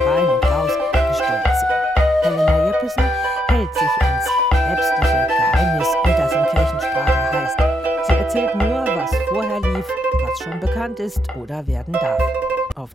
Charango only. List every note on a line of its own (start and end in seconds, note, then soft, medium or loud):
0.00 0.16 E4 medium
0.00 0.17 G4 medium
0.00 0.16 C5 medium
0.00 0.15 E5 medium
0.00 0.17 G5 medium
0.16 0.29 E4 medium
0.16 0.28 C5 medium
0.16 0.30 E5 medium
0.16 0.27 G5 medium
0.28 0.41 E4 soft
0.28 0.41 C5 medium
0.28 0.42 G5 soft
0.41 0.67 E4 medium
0.41 0.67 C5 medium
0.41 0.66 E5 medium
0.41 0.68 G5 medium
0.67 0.80 E4 medium
0.67 0.80 C5 medium
0.67 0.81 E5 medium
0.67 0.79 G5 medium
0.80 0.92 E4 soft
0.80 0.92 C5 soft
0.80 0.93 G5 soft
0.93 1.17 E4 medium
0.93 1.19 G4 medium
0.93 1.18 C5 medium
0.93 1.17 E5 medium
0.93 1.18 G5 medium
1.18 1.31 E4 medium
1.18 1.30 C5 medium
1.18 1.32 E5 medium
1.18 1.30 G5 medium
1.31 1.43 E4 soft
1.31 1.44 C5 soft
1.31 1.45 G5 medium
1.43 1.68 B4 medium
1.43 1.69 D#5 medium
1.43 1.69 F#5 medium
1.69 1.83 B4 medium
1.69 1.83 D#5 medium
1.69 1.81 F#5 medium
1.82 1.95 D#5 soft
1.82 1.95 F#5 soft
1.95 2.21 B4 medium
1.95 2.22 D#5 medium
1.95 2.22 F#5 medium
2.22 2.35 B4 medium
2.22 2.35 D#5 medium
2.22 2.33 F#5 medium
2.34 2.47 D#5 soft
2.34 2.47 F#5 soft
2.47 2.71 B4 medium
2.47 2.72 D#5 medium
2.47 2.73 F#5 medium
2.72 2.86 B4 medium
2.72 2.85 D#5 medium
2.72 2.84 F#5 medium
2.85 2.98 D#5 soft
2.85 2.97 F#5 soft
2.98 3.24 G4 medium
2.98 3.23 B4 medium
2.98 3.23 D5 medium
2.98 3.22 G5 medium
2.98 3.23 B5 medium
3.23 3.37 B4 medium
3.23 3.36 D5 medium
3.23 3.37 G5 medium
3.23 3.35 B5 medium
3.36 3.48 B4 soft
3.36 3.49 D5 soft
3.36 3.49 B5 soft
3.49 3.74 B4 medium
3.49 3.74 D5 medium
3.49 3.74 G5 medium
3.49 3.75 B5 medium
3.75 3.87 B4 medium
3.75 3.87 D5 medium
3.75 3.88 G5 medium
3.75 3.86 B5 medium
3.87 3.99 B4 soft
3.87 3.99 D5 soft
3.87 3.99 B5 soft
4.00 4.26 G4 medium
4.00 4.24 B4 medium
4.00 4.25 D5 medium
4.00 4.24 G5 medium
4.00 4.25 B5 medium
4.25 4.39 B4 medium
4.25 4.38 D5 medium
4.25 4.39 G5 medium
4.25 4.37 B5 medium
4.38 4.51 B4 soft
4.38 4.52 D5 medium
4.38 4.52 B5 medium
4.51 4.76 E4 medium
4.51 4.76 B4 medium
4.51 4.76 E5 medium
4.51 4.77 G5 medium
4.77 4.90 E4 medium
4.77 4.90 B4 medium
4.77 4.90 E5 medium
4.77 4.89 G5 medium
4.90 5.02 E4 soft
4.90 5.03 B4 soft
4.90 5.03 G5 soft
5.03 5.27 E4 medium
5.03 5.29 G4 medium
5.03 5.28 B4 medium
5.03 5.27 E5 medium
5.03 5.28 G5 medium
5.28 5.41 E4 medium
5.28 5.41 B4 medium
5.28 5.41 E5 medium
5.28 5.40 G5 medium
5.41 5.54 E4 soft
5.41 5.54 B4 soft
5.41 5.54 G5 soft
5.54 5.79 E4 medium
5.54 5.79 B4 medium
5.54 5.78 E5 medium
5.54 5.80 G5 medium
5.80 5.93 E4 medium
5.80 5.92 B4 medium
5.80 5.93 E5 medium
5.80 5.91 G5 medium
5.93 6.05 E4 soft
5.93 6.06 B4 medium
5.93 6.05 G5 medium
6.06 6.30 E4 medium
6.06 6.31 G4 medium
6.06 6.31 C5 medium
6.06 6.29 E5 medium
6.06 6.31 G5 medium
6.30 6.44 E4 medium
6.30 6.43 C5 medium
6.30 6.44 E5 medium
6.30 6.42 G5 medium
6.43 6.56 E4 soft
6.43 6.56 C5 soft
6.43 6.56 G5 soft
6.56 6.81 E4 medium
6.56 6.82 C5 medium
6.56 6.80 E5 medium
6.56 6.82 G5 medium
6.81 6.95 E4 medium
6.81 6.94 C5 medium
6.81 6.95 E5 medium
6.81 6.93 G5 medium
6.95 7.07 E4 soft
6.95 7.07 C5 soft
6.95 7.07 G5 medium
7.07 7.32 E4 medium
7.07 7.33 G4 medium
7.07 7.32 C5 medium
7.07 7.31 E5 medium
7.07 7.32 G5 medium
7.32 7.45 E4 medium
7.32 7.45 C5 medium
7.32 7.46 E5 medium
7.32 7.44 G5 medium
7.45 7.57 E4 soft
7.45 7.59 C5 soft
7.45 7.58 G5 medium
7.58 7.83 E4 medium
7.58 7.84 B4 medium
7.58 7.83 E5 soft
7.58 7.84 G5 medium
7.84 7.97 E4 medium
7.84 7.97 B4 medium
7.84 7.97 E5 medium
7.84 7.96 G5 medium
7.97 8.09 E4 soft
7.97 8.09 B4 soft
7.97 8.10 G5 soft
8.10 8.35 E4 medium
8.10 8.35 G4 medium
8.10 8.35 B4 medium
8.10 8.34 E5 medium
8.10 8.36 G5 medium
8.35 8.48 E4 medium
8.35 8.47 B4 medium
8.35 8.48 E5 medium
8.35 8.46 G5 medium
8.48 8.60 E4 soft
8.48 8.60 B4 soft
8.48 8.60 G5 medium
8.60 8.85 E4 medium
8.60 8.85 B4 medium
8.60 8.85 E5 medium
8.60 8.86 G5 medium
8.86 8.99 E4 medium
8.86 8.98 B4 medium
8.86 8.94 C5 medium
8.86 8.93 E5 loud
8.86 8.98 G5 medium
8.99 9.13 E4 soft
8.99 9.12 B4 medium
8.99 9.12 G5 medium
9.12 9.20 A4 medium
9.12 9.19 C5 medium
9.20 9.26 C5 medium
9.27 9.33 C5 medium
9.34 9.41 C5 medium
9.42 9.49 C5 medium
9.50 9.58 C5 medium
9.63 9.88 B4 medium
9.63 9.88 D5 medium
9.89 9.96 A4 medium
9.89 9.96 C5 medium
9.97 10.03 C5 medium
10.04 10.10 C5 medium
10.12 10.18 C5 medium
10.19 10.26 C5 medium
10.27 10.35 C5 medium
10.40 10.64 F#4 medium
10.40 10.64 A4 medium
10.66 11.64 G4 medium
10.66 11.64 B4 medium
11.94 12.18 C5 medium
11.94 12.17 E5 medium
12.19 12.26 G4 medium
12.19 12.26 C5 medium
12.27 12.33 C5 medium
12.34 12.41 C5 medium
12.42 12.49 C5 medium
12.50 12.56 C5 medium
12.57 12.65 C5 medium